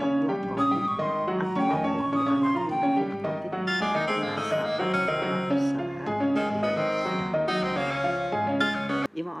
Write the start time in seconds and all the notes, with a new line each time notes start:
Already playing: D#2
0.00 C#3 C#4 C#5
0.29 G3 G4 G5
0.43 A#1
0.57 C#3 C#4 C#5 D#6
0.71 G3 G4 G5
0.85 G#1 C#6
0.98 D#3 D#4 D#5 C6
1.27 F#3 F#4 F#5
1.44 A#5
1.55 F1 C#4 C#5 G5 C#6
1.70 D#3 D#4 D#5 G#5
1.84 C#4 C#5 A5 C#6
1.98 A#1 C#6
2.12 C#4 C#5 C#6 D#6
2.26 C#3 C#4 C#5 C#6
2.42 C6
2.54 F3 F4 F5 A#5
2.69 D#2 G5
2.82 C#3 C#4 C#5
2.96 G3 G4 G5
3.11 G#1
3.24 D#3 D#4 D#5
3.52 F#3 F#4 F#5
3.68 F4
3.80 D#2 G#3 D4 G#4 G#5
3.94 D#3 D#4 D#5
4.08 G#3 C4 G#4 G#5
4.23 G#1 A#3
4.37 A3 D#4 D#5 D#6
4.51 D#3 G#3 D#4 D#5
4.64 A#3
4.79 F#3 C4 F#4 F#5
4.93 C2 C#4
5.08 D#3 C4 D#4 D#5
5.22 F#3 F#4 F#5
5.35 C#2
5.50 C#3 C#4 C#5
5.78 F3 F4 F5
6.06 G#1 G#3 G#4 G#5
6.20 C#3 C#4 C#5
6.35 D#3 G#3 G#4 G#5
6.49 G#1 G#3
6.62 B3 D#4 D#5 D#6
6.77 D#3 C4 D#4 D#5
7.05 F#3 F#4 F#5
7.19 D#2
7.33 D#3 D#4 D#5
7.48 F#3 D#4 F#4 F#5
7.62 C#2 C4
7.76 C#3 A#3 C#4 C#5
7.91 C#4
8.04 F3 F4 F5
8.32 G#1 G#3 G#4 G#5
8.46 C#3 C#4 C#5
8.61 G#3 F4 G#4 G#5
8.75 C#2 C#4
8.89 B3 C#4 C#5 C#6